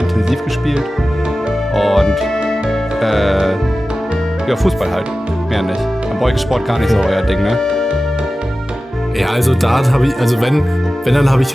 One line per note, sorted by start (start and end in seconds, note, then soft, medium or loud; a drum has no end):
0.00 0.30 F2 medium
0.00 0.46 F4 medium
0.00 0.48 A4 loud
0.00 davul high medium
0.14 davul high soft
0.27 0.45 A#3 medium
0.27 0.46 D4 medium
0.27 0.46 F4 soft
0.27 0.46 A#4 medium
0.27 davul high medium
0.48 0.78 A#1 medium
0.48 0.74 F4 medium
0.48 0.77 A4 medium
0.48 davul high medium
0.75 0.94 A#3 medium
0.75 0.95 D4 medium
0.75 0.95 F4 medium
0.75 0.98 G4 medium
0.75 0.97 A#4 medium
0.75 0.95 A#4 medium
0.75 davul high medium
0.96 1.28 D2 loud
0.96 1.47 F4 medium
0.96 1.47 A4 loud
0.96 davul low loud
1.13 davul high soft
1.24 1.43 A3 medium
1.24 1.44 D4 medium
1.24 1.44 F4 medium
1.24 1.44 A4 medium
1.24 davul high medium
1.44 1.77 A1 medium
1.44 1.71 A4 medium
1.44 1.75 D5 loud
1.44 davul high medium
1.73 1.93 A3 medium
1.73 1.93 D4 medium
1.73 1.94 F4 medium
1.73 1.95 A4 medium
1.73 1.94 A4 medium
1.73 1.95 C#5 medium
1.86 davul high soft
1.95 2.12 D2 medium
1.95 2.19 A4 medium
1.95 2.22 D5 loud
1.95 davul low medium
2.10 davul high soft
2.20 2.39 A3 medium
2.20 2.39 D4 medium
2.20 2.39 F4 medium
2.20 2.61 A4 medium
2.20 2.40 A4 medium
2.20 2.63 E5 loud
2.20 davul high medium
2.41 2.60 A3 medium
2.41 2.60 D4 medium
2.41 2.60 F4 medium
2.41 2.61 A4 medium
2.41 davul high medium
2.53 davul high soft
2.63 2.93 A1 medium
2.63 2.89 A4 medium
2.63 2.89 C#5 loud
2.63 davul high medium
2.77 davul high soft
2.89 3.09 A3 medium
2.89 3.09 D4 soft
2.89 3.09 F4 medium
2.89 3.11 A4 medium
2.89 3.10 A4 medium
2.89 3.12 C#5 medium
2.89 davul high medium
3.02 davul high soft
3.10 3.42 D2 medium
3.10 3.39 F4 medium
3.10 3.39 A#4 loud
3.10 davul high medium
3.38 3.58 A3 medium
3.38 3.59 D4 medium
3.38 3.62 F4 medium
3.38 3.59 F4 medium
3.38 3.58 A4 medium
3.38 3.59 A4 medium
3.38 davul high medium
3.59 3.91 A1 loud
3.59 3.88 E4 medium
3.59 3.86 A4 medium
3.59 davul low loud
3.77 davul high soft
3.88 4.08 A3 medium
3.88 4.08 C#4 medium
3.88 4.09 E4 medium
3.88 4.10 F4 medium
3.88 4.09 A4 medium
3.88 davul high medium
4.09 4.41 E2 loud
4.09 4.36 E4 medium
4.09 4.39 A#4 loud
4.09 davul high medium
4.37 4.57 A3 medium
4.37 4.58 C#4 medium
4.37 4.58 E4 medium
4.37 4.54 A4 medium
4.37 4.58 A4 medium
4.37 4.55 C#5 medium
4.37 davul high medium
4.51 4.61 G4 soft
4.51 4.62 A#4 medium
4.51 davul high soft
4.59 4.76 A1 medium
4.59 5.06 E4 medium
4.59 5.07 A4 loud
4.59 davul low medium
4.73 davul high soft
4.85 5.04 A3 medium
4.85 5.04 C#4 medium
4.85 5.04 E4 medium
4.85 5.04 A4 medium
4.85 davul high medium
5.06 5.24 A3 medium
5.06 5.25 C#4 medium
5.06 5.25 E4 medium
5.06 5.25 A4 medium
5.06 davul high medium
5.17 davul high soft
5.27 5.58 E2 medium
5.27 5.37 E4 medium
5.27 5.37 G4 medium
5.27 davul high medium
5.35 5.44 D4 medium
5.35 5.47 F4 medium
5.41 davul high soft
5.45 5.76 E4 medium
5.45 5.77 G4 medium
5.53 5.73 A3 medium
5.53 5.74 C#4 medium
5.53 5.74 E4 medium
5.53 5.74 A4 medium
5.53 davul high medium
5.65 davul high soft
5.75 6.07 A1 medium
5.75 6.03 E4 medium
5.75 6.07 G4 loud
5.75 davul high medium
6.03 6.23 A3 medium
6.03 6.24 C#4 medium
6.03 6.24 E4 medium
6.03 6.28 A4 medium
6.03 6.24 A4 medium
6.03 davul high medium
6.07 6.28 F4 medium
6.25 6.57 G1 loud
6.25 6.48 D4 medium
6.25 6.46 G4 medium
6.25 davul low medium
6.39 davul high soft
6.46 6.54 F4 soft
6.46 6.56 A4 medium
6.53 6.73 A#3 medium
6.53 6.73 D4 medium
6.53 6.76 E4 medium
6.53 6.79 G4 medium
6.53 6.73 G4 medium
6.53 6.73 A#4 medium
6.53 davul high medium
6.75 7.06 D2 medium
6.75 7.03 G4 medium
6.75 7.06 A#4 loud
6.75 davul high medium
6.89 davul high soft
7.03 7.22 A#3 medium
7.03 7.23 D4 medium
7.03 7.23 G4 medium
7.03 7.26 A4 loud
7.03 7.23 A#4 medium
7.03 7.29 C#5 medium
7.03 davul high medium
7.14 davul high soft
7.23 7.41 G1 medium
7.23 8.70 A#4 medium
7.23 davul low medium
7.27 8.71 D5 loud
7.50 7.68 A#3 medium
7.50 7.68 D4 medium
7.50 7.69 G4 medium
7.50 7.69 A#4 medium
7.50 davul high medium
7.60 davul high soft
7.70 7.89 A#3 medium
7.70 7.90 D4 medium
7.70 7.90 G4 medium
7.70 7.90 A#4 medium
7.70 davul high medium
7.91 8.22 D2 medium
7.91 davul high medium
8.18 8.38 A#3 medium
8.18 8.38 D4 medium
8.18 8.39 G4 medium
8.18 8.39 A#4 medium
8.18 davul high medium
8.31 davul high soft
8.42 8.73 A1 medium
8.42 davul high medium
8.42 davul low medium
8.69 8.88 A#3 medium
8.69 8.88 D4 medium
8.69 8.89 G4 medium
8.69 8.89 A#4 medium
8.69 davul high medium
8.81 davul high soft
8.91 9.22 A#1 loud
8.91 9.17 F4 medium
8.91 9.17 A4 loud
9.19 9.37 A#3 medium
9.19 9.38 D4 medium
9.19 9.39 F4 medium
9.19 9.38 F4 medium
9.19 9.43 A4 medium
9.19 9.38 A#4 medium
9.40 9.71 F2 medium
9.40 9.68 F4 medium
9.40 9.69 A#4 medium
9.66 9.87 A#3 medium
9.66 9.87 D4 medium
9.66 9.88 F4 medium
9.66 9.88 A4 medium
9.66 9.88 A#4 medium
9.66 9.93 C#5 medium
9.90 10.06 A#1 medium
9.90 10.36 F4 medium
9.90 10.35 A#4 medium
10.16 10.33 A#3 medium
10.16 10.33 D4 medium
10.16 10.34 F4 medium
10.16 10.34 A#4 medium
10.36 10.54 A#3 medium
10.36 10.54 D4 medium
10.36 10.54 F4 medium
10.36 10.56 G4 medium
10.36 10.59 A#4 medium
10.36 10.55 A#4 medium
10.56 10.88 F2 medium
10.56 11.06 F4 medium
10.56 11.05 A4 loud
10.83 11.03 A#3 medium
10.83 11.03 D4 medium
10.83 11.03 F4 medium
10.83 11.04 A#4 medium
11.05 11.37 A#1 medium
11.05 11.27 F4 medium
11.05 11.30 A4 loud
11.29 11.52 A#3 medium
11.29 11.35 A4 medium
11.29 11.35 C#5 medium
11.33 11.52 D4 medium
11.33 11.52 F4 medium
11.33 11.53 G4 medium
11.33 11.53 A#4 medium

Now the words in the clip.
intensiv gespielt. Und äh, ja, Fußball halt. Mehr nicht. Am Beugelsport gar nicht Okay. so euer Ding, ne? Ja, also Dart habe ich, also wenn, wenn, dann habe ich